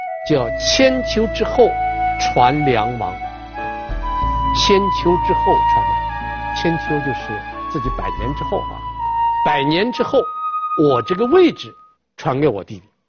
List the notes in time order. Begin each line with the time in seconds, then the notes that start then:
0.07 E5
1.54 F#5
3.53 G#5
4.02 B5
5.05 A#5
6.09 G#5
7.53 C#6
8.01 B5
8.99 A#5
9.97 D#6